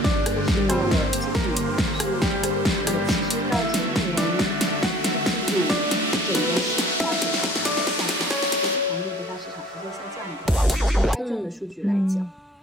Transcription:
Already playing: G2 D3 A#3 G4, riser
0.04 D4 C5 D5, kick, snare
0.26 cross-stick, closed hi-hat
0.48 kick, snare
0.70 C4 C5, cross-stick, closed hi-hat
0.91 kick, snare
1.13 closed hi-hat
1.35 A#3 A#4, kick, snare
1.57 closed hi-hat
1.78 kick, snare
2.00 cross-stick, closed hi-hat
2.22 G3 G4, kick, snare
2.44 cross-stick, closed hi-hat
2.65 kick, snare
2.87 G3 G4, cross-stick, closed hi-hat
3.09 kick, snare
3.30 closed hi-hat
3.52 A3 E4 F#4 E5, kick, snare
3.74 snare, closed hi-hat
3.96 kick, snare
4.17 D4 D5, snare, closed hi-hat
4.39 kick, snare
4.61 snare, closed hi-hat
4.83 F#4 F#5, kick, snare
5.04 snare, closed hi-hat
5.26 kick, snare
5.48 snare, closed hi-hat
5.70 D4 D5, kick, snare
5.91 snare, closed hi-hat
6.13 kick, snare
6.35 B3 B4, snare, closed hi-hat
6.57 kick, snare
6.78 snare, closed hi-hat
7.00 E4 E5, kick, snare
7.12 snare
7.22 snare, closed hi-hat
7.34 snare
7.44 kick, snare
7.55 snare
7.65 D4 D5, snare, closed hi-hat
7.77 snare
7.87 kick, snare
7.99 snare
8.09 snare, closed hi-hat
8.21 snare
8.30 C#4 C#5, kick, snare
8.42 snare
8.52 snare, closed hi-hat
8.64 snare
9.61 swell
10.48 G1, kick, crash, sub drop
10.70 G1, closed hi-hat
11.03 G1
11.13 kick, cross-stick, closed hi-hat

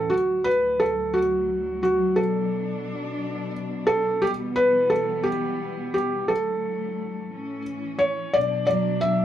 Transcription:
Already playing: A2 E3 C#4 E4 A4
0.10 D2 F#3 F#4
0.14 A2
0.44 B4
0.80 A4
1.14 F#4
1.83 F#4
2.16 B2 D4 A4
3.87 A4
4.22 E3 G3 B3 G4
4.56 B4
4.90 A4
5.23 G4
5.94 G4
6.28 A2 D3 F#3 A3 A4
7.34 A2 E3 C#4
7.99 C#5
8.33 B2 F#3 D4 D5
8.67 D5
8.71 F#3
9.01 E5
9.06 D4

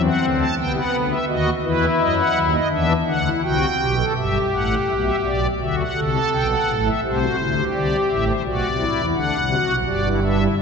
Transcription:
Already playing: C4
0.04 F#5
0.22 D2 D3
0.39 A5
0.57 C2 C3 B3 G5
0.74 F#5
0.92 D2 D3
1.10 E5
1.27 D#2 D#3 F#4 D#5
1.63 E2 E3 E4 B4
1.99 F#2 F#3 D#5
2.17 F#5
2.35 D#2 D#3
2.53 D#5
2.71 E2 E3 D4 E5
3.07 D2 D3 D4 F#5
3.25 E4
3.43 C2 C3 F#4 G5
3.80 B1 B2 G4
3.98 A4
4.16 G1 G2 G4 E5
4.52 A1 A2 F#5
4.89 B1 B2 E5
4.96 F#5
5.03 E5
5.25 B1 B2 D5
5.60 D2 D3 F#4 E5
5.78 F#5
5.96 C2 C3 A4
6.14 A5
6.32 B1 B2 G5
6.50 F#5
6.67 A1 A2
6.85 E5
7.03 C2 C3 G4 C5
7.21 F#4
7.39 D2 D3 E4
7.57 G4
7.74 C2 C3 D5
8.10 A1 A2 E5
8.27 C5
8.45 B1 B2 F#4 D5
8.62 C2 C3
8.79 E4
8.97 E2 E3
9.15 D2 D3 D4 F#5
9.33 C2 C3
9.51 F#4
9.69 B1 B2
9.86 G1 G2 G4 D5
10.04 E4
10.22 D4 E5
10.40 E4
10.58 A1 A2 F#4 D5

